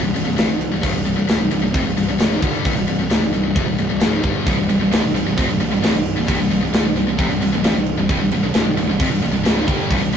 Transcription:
0.03 C1 C2 G2
0.16 C1 C2 G2, crash
0.26 C1 C2 G2
0.38 C1 C2 G2, snare, crash
0.49 C1 C2 G2
0.61 crash
0.71 C1 C2 G2
0.83 C1 C2 G2, kick, crash
0.94 C1 C2 G2
1.05 C1 C2 G2, crash
1.16 C1 C2 G2
1.28 C#1 C#2 G#2, snare, crash
1.40 C1 C2 G2
1.51 C1 C2 G2, crash
1.61 C1 C2 G2
1.72 F1 F2 C3, kick, crash
1.83 C1 C2 G2
1.96 C1 C2 G2, crash
2.08 C1 C2 G2
2.19 C#1 C#2 G#2 C#3, snare, crash
2.42 G1 G2 D3 G3, kick, crash
2.64 C1 C2 G2, kick, crash
2.76 C1 C2 G2
2.87 C1 C2 G2, crash
2.99 C1 C2 G2
3.10 C#1 C#2 G#2, snare, crash
3.22 C1 C2 G2
3.33 C1 C2 G2, crash
3.46 C1 C2 G2
3.56 F1 F2 C3, kick, crash
3.68 C1 C2 G2
3.78 C1 C2 G2, crash
3.90 C1 C2 G2
4.00 C#1 C#2 G#2 C#3, snare, crash
4.23 G1 G2 D3 G3, kick, crash
4.46 C1 C2 G2, kick, crash
4.58 C1 C2 G2
4.69 C1 C2 G2, crash
4.81 C1 C2 G2
4.92 C#1 C#2 G#2, snare, crash
5.03 C1 C2 G2
5.14 C1 C2 G2, crash
5.26 C1 C2 G2
5.37 F1 F2 C3, kick, crash
5.48 C1 C2 G2
5.59 C1 C2 G2, crash
5.71 C1 C2 G2
5.81 C1 C2 G2, snare, crash
5.93 C1 C2 G2
6.06 crash
6.16 C1 C2 G2
6.27 C1 C2 G2, kick, crash
6.39 C1 C2 G2
6.50 C1 C2 G2, crash
6.62 C1 C2 G2
6.72 C#1 C#2 G#2, snare, crash
6.84 C1 C2 G2
6.95 C1 C2 G2, crash
7.07 C1 C2 G2
7.18 F1 F2 C3, kick, crash
7.29 C1 C2 G2
7.41 C1 C2 G2, crash
7.53 C1 C2 G2
7.63 C1 C2 G2, snare, crash
7.75 C1 C2 G2
7.86 crash
7.98 C1 C2 G2
8.09 C1 C2 G2, kick, crash
8.21 C1 C2 G2
8.31 C1 C2 G2, crash
8.43 C1 C2 G2
8.54 C#1 C#2 G#2, snare, crash
8.67 C1 C2 G2
8.77 C1 C2 G2, crash
8.88 C1 C2 G2
8.99 F1 F2 C3, kick, crash
9.10 C1 C2 G2
9.22 C1 C2 G2, crash
9.34 C1 C2 G2
9.45 C#1 C#2 G#2 C#3, snare, crash
9.67 G1 G2 D3 G3, kick, crash
9.90 C1 C2 G2, kick, crash
10.01 C1 C2 G2
10.12 crash

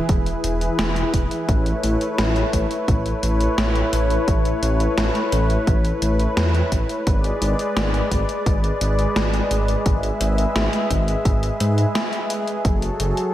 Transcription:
Already playing: E3 E4 G#4 B4
0.09 E1, kick, closed hi-hat
0.26 closed hi-hat
0.44 E1, closed hi-hat
0.61 closed hi-hat
0.79 E1, snare, closed hi-hat
0.96 closed hi-hat
1.14 E1, kick, closed hi-hat
1.31 closed hi-hat
1.49 A1 A3 C#5, kick, closed hi-hat
1.66 closed hi-hat
1.83 A1, closed hi-hat
2.01 closed hi-hat
2.18 A1, snare, closed hi-hat
2.36 closed hi-hat
2.53 A1, kick, closed hi-hat
2.71 closed hi-hat
2.88 A1, kick, closed hi-hat
3.06 closed hi-hat
3.23 A1, closed hi-hat
3.41 closed hi-hat
3.58 A1, snare, closed hi-hat
3.75 closed hi-hat
3.93 A1, closed hi-hat
4.10 closed hi-hat
4.28 A1, kick, closed hi-hat
4.45 closed hi-hat
4.62 A1, closed hi-hat
4.80 closed hi-hat
4.97 A1, snare, closed hi-hat
5.15 snare, closed hi-hat
5.32 A1, closed hi-hat
5.50 closed hi-hat
5.67 A1, kick, closed hi-hat
5.85 closed hi-hat
6.02 A1, closed hi-hat
6.20 closed hi-hat
6.37 E2, snare, closed hi-hat
6.55 closed hi-hat
6.72 A1, kick, closed hi-hat
6.89 closed hi-hat
7.07 G#1 G#3 G#4 D5, kick, closed hi-hat
7.24 closed hi-hat
7.41 G#1, closed hi-hat
7.59 closed hi-hat
7.76 G#1, snare, closed hi-hat
7.94 closed hi-hat
8.11 G#1, kick, closed hi-hat
8.29 closed hi-hat
8.46 G#1, kick, closed hi-hat
8.64 closed hi-hat
8.81 G#1, closed hi-hat
8.99 closed hi-hat
9.16 G#1, snare, closed hi-hat
9.34 closed hi-hat
9.51 G#1, closed hi-hat
9.68 closed hi-hat
9.86 G#1 E5, kick, closed hi-hat
10.03 closed hi-hat
10.21 G#1, closed hi-hat
10.38 closed hi-hat
10.55 G#1, snare, closed hi-hat
10.73 snare, closed hi-hat
10.90 G#1, kick, closed hi-hat
11.08 closed hi-hat
11.25 G#1, kick, closed hi-hat
11.43 closed hi-hat
11.60 G#2, closed hi-hat
11.78 closed hi-hat
11.95 snare, closed hi-hat
12.13 closed hi-hat
12.30 closed hi-hat
12.48 closed hi-hat
12.65 F#1 F#3 F#4 A4, kick, closed hi-hat
12.82 closed hi-hat
13.00 F#1, closed hi-hat
13.17 closed hi-hat

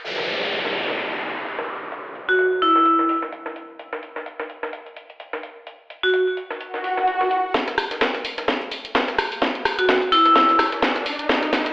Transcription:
0.04 closed hi-hat, downlifter
0.18 snare
0.28 closed hi-hat
0.41 snare
0.51 closed hi-hat
0.65 snare
0.75 closed hi-hat
0.88 snare
0.98 closed hi-hat
1.12 closed hi-hat
1.22 closed hi-hat
1.35 closed hi-hat
1.45 closed hi-hat
1.58 snare
1.69 closed hi-hat
1.92 closed hi-hat
2.15 closed hi-hat
2.29 F#4
2.39 closed hi-hat
2.62 E4, closed hi-hat
2.76 snare
2.86 closed hi-hat
2.99 snare
3.09 open hi-hat
3.22 snare
3.32 closed hi-hat
3.46 snare
3.56 closed hi-hat
3.79 closed hi-hat
3.93 snare
4.03 closed hi-hat
4.16 snare
4.26 closed hi-hat
4.40 snare
4.50 closed hi-hat
4.63 snare
4.73 closed hi-hat
4.86 closed hi-hat
4.96 closed hi-hat
5.10 closed hi-hat
5.20 closed hi-hat
5.33 snare
5.43 closed hi-hat
5.67 closed hi-hat
5.90 closed hi-hat
6.04 F#4
6.14 closed hi-hat
6.37 closed hi-hat
6.50 snare
6.61 closed hi-hat, swell
6.74 snare
6.84 open hi-hat
6.97 snare
7.07 closed hi-hat
7.21 snare
7.31 closed hi-hat
7.54 kick, snare, closed hi-hat, riser
7.68 snare, closed hi-hat
7.78 cross-stick, closed hi-hat, open hi-hat
7.91 snare, closed hi-hat
8.01 kick, snare, closed hi-hat
8.15 snare, closed hi-hat
8.25 closed hi-hat, open hi-hat
8.38 snare, closed hi-hat
8.48 kick, snare, closed hi-hat
8.61 closed hi-hat
8.71 closed hi-hat, open hi-hat
8.85 closed hi-hat
8.95 kick, snare, closed hi-hat
9.08 snare, closed hi-hat
9.18 cross-stick, closed hi-hat, open hi-hat
9.32 open hi-hat
9.42 kick, snare, closed hi-hat
9.55 closed hi-hat
9.65 cross-stick, closed hi-hat, open hi-hat
9.79 F#4, closed hi-hat
9.89 kick, snare, closed hi-hat
10.02 closed hi-hat
10.12 E4, closed hi-hat, open hi-hat
10.26 snare, closed hi-hat
10.36 kick, snare, closed hi-hat
10.49 snare, closed hi-hat
10.59 kick, cross-stick, open hi-hat
10.72 snare, closed hi-hat
10.82 kick, snare, closed hi-hat, open hi-hat
10.96 snare, closed hi-hat
11.06 closed hi-hat, open hi-hat
11.19 closed hi-hat
11.29 kick, snare, closed hi-hat
11.43 snare, closed hi-hat
11.53 snare, closed hi-hat, open hi-hat
11.66 snare, closed hi-hat

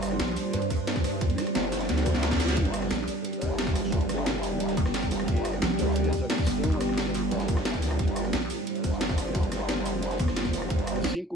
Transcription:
Already playing: G1 G3 D4 C5
0.03 cross-stick, closed hi-hat, ride, cabasa
0.11 cross-stick, ride
0.19 A#1, snare, closed hi-hat, ride
0.28 ride
0.36 open hi-hat, ride, cabasa
0.53 G2, closed hi-hat, ride
0.62 closed hi-hat, cabasa
0.70 kick, closed hi-hat, ride, cabasa
0.87 snare, closed hi-hat, ride
0.96 kick, snare, cabasa
1.04 G2, cross-stick, open hi-hat, ride, cabasa
1.21 kick, closed hi-hat, ride
1.30 closed hi-hat
1.38 cross-stick, snare, closed hi-hat, ride, cabasa
1.47 cross-stick, closed hi-hat
1.55 G1, snare, closed hi-hat, ride
1.72 snare, open hi-hat, ride, cabasa
1.81 snare, closed hi-hat, ride
1.89 D2, snare, closed hi-hat, ride, reverse cymbal
1.98 snare, closed hi-hat, cabasa
2.06 kick, closed hi-hat, ride, cabasa
2.14 snare
2.23 snare, closed hi-hat, ride
2.31 kick, snare, ride, cabasa
2.40 snare, open hi-hat, ride, cabasa
2.48 snare, ride
2.57 G1 G4, kick, closed hi-hat, ride
2.65 closed hi-hat
2.74 cross-stick, closed hi-hat, ride, cabasa
2.82 cross-stick, ride
2.91 A#1, snare, closed hi-hat, ride
2.99 ride
3.08 open hi-hat, ride, cabasa
3.24 closed hi-hat, ride
3.33 closed hi-hat, cabasa
3.41 G1, kick, closed hi-hat, ride, cabasa
3.58 snare, closed hi-hat, ride
3.67 kick, snare, cabasa
3.75 cross-stick, open hi-hat, ride, cabasa
3.92 kick, closed hi-hat, ride
4.01 closed hi-hat
4.09 cross-stick, snare, closed hi-hat, ride, cabasa
4.18 cross-stick
4.26 snare, closed hi-hat, ride
4.38 F1
4.43 open hi-hat, ride, cabasa
4.60 closed hi-hat, ride
4.69 snare, closed hi-hat, cabasa
4.77 G1, kick, closed hi-hat, ride, cabasa
4.86 cross-stick, snare
4.94 snare, closed hi-hat, ride
5.03 kick, snare, cabasa
5.11 F1, open hi-hat, ride, cabasa
5.20 cross-stick, ride
5.28 G1, kick, closed hi-hat, ride
5.37 closed hi-hat
5.45 cross-stick, closed hi-hat, ride, cabasa
5.53 cross-stick, ride
5.62 A#1, snare, closed hi-hat, ride
5.70 ride
5.79 D2, open hi-hat, ride, cabasa
5.96 closed hi-hat, ride
6.04 closed hi-hat, cabasa
6.13 kick, closed hi-hat, ride, cabasa
6.30 snare, closed hi-hat, ride
6.38 kick, snare, cabasa
6.47 G1, cross-stick, open hi-hat, ride, cabasa
6.64 kick, closed hi-hat, ride
6.72 closed hi-hat
6.81 cross-stick, snare, closed hi-hat, ride, cabasa
6.89 cross-stick
6.97 snare, closed hi-hat, ride
7.14 open hi-hat, ride, cabasa
7.31 G1, closed hi-hat, ride
7.40 snare, closed hi-hat, cabasa
7.48 kick, closed hi-hat, ride, cabasa
7.57 cross-stick, snare
7.65 snare, closed hi-hat, ride
7.74 kick, snare, cabasa
7.82 D2, open hi-hat, ride, cabasa
7.91 cross-stick, ride
7.99 G1 C5, kick, closed hi-hat, ride
8.08 closed hi-hat
8.16 cross-stick, closed hi-hat, ride, cabasa
8.25 cross-stick, ride
8.33 A#1, snare, closed hi-hat, ride
8.42 ride
8.50 open hi-hat, ride, cabasa
8.67 closed hi-hat, ride
8.75 closed hi-hat, cabasa
8.84 G1, kick, closed hi-hat, ride, cabasa
9.01 snare, closed hi-hat, ride
9.09 kick, snare, cabasa
9.18 cross-stick, open hi-hat, ride, cabasa
9.35 kick, closed hi-hat, ride
9.43 closed hi-hat
9.52 cross-stick, snare, closed hi-hat, ride, cabasa
9.60 cross-stick
9.69 snare, closed hi-hat, ride
9.78 F#1
9.86 open hi-hat, ride, cabasa
10.03 F1, closed hi-hat, ride
10.11 snare, closed hi-hat, cabasa
10.19 G1, kick, closed hi-hat, ride, cabasa
10.28 cross-stick, snare
10.36 snare, closed hi-hat, ride
10.45 kick, snare, cabasa
10.53 F1, open hi-hat, ride, cabasa
10.62 cross-stick, ride
10.70 G1, kick, closed hi-hat, ride
10.79 closed hi-hat
10.87 cross-stick, closed hi-hat, ride, cabasa
10.96 cross-stick, ride
11.04 A#1, snare, closed hi-hat, ride

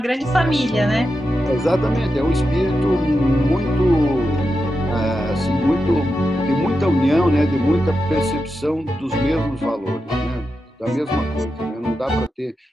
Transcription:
0.23 B1 B2 F#3 D4 F#4 B4
0.48 B3 D4 D5
0.73 B1 B2 D4 F#4 B4
0.98 B3 D4 D5
1.21 B1 B2 D4 F#4 B4
1.47 B3 D4 D5
1.71 B1 B2 D4 F#4 B4
1.96 B3 D4 D5
2.19 B1 B2 D4 F#4 B4
2.44 B3 D4 D5
2.68 B1 B2 D4 F#4 B4
2.92 B3 D4 D5
3.17 B1 B2 D4 F#4 B4
3.41 B3 D4 D5
3.65 B1 B2 D4 F#4 B4
3.90 B3 D4 D5
4.14 F#1 F#2 F#3 A3 F#4 A4
4.39 A3 A4 C#5
4.63 F#1 F#2 F#3 F#4 A4
4.88 A3 A4 C#5
5.13 F#1 F#2 F#3 C#4 F#4 A4
5.38 A3 A4 C#5
5.63 F#1 F#2 F#3 F#4 A4
5.88 A3 A4 C#5
6.12 F#1 F#2 F#3 F#4 A4
6.37 A3 A4 C#5
6.62 F#1 F#2 F#3 F#4 A4
6.86 A3 A4 C#5
7.11 F#1 F#2 F#3 F#4 A4
7.37 A3 A4 C#5
7.61 F#1 F#2 F#3 F#4 A4
7.87 A3 A4 C#5
8.12 F#1 F#2 A3 A4 C#5
8.87 F#2 A3 G#4 A4
9.12 A1 A2 C#4 A4 C#5
9.36 A2 C#4 E4 A4
9.61 A2 C#4 E4
9.86 A2 C#4 E4 A4
10.10 B1 B2 B3 F#4 D#5
10.85 B2 B3 D#4 B4
11.09 D2 A3 F#4 D5
11.34 D2 A3 D4 A4
11.58 D2 A3 F#4
11.83 D2 A3 D4 A4
12.08 C#2 A3 A4 F#5

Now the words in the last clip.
grande família, né? Exatamente, é um espírito muito ah, assim, muito de muita união, né, de muita percepção dos mesmos valores, né, da mesma coisa, né? Não dá para ter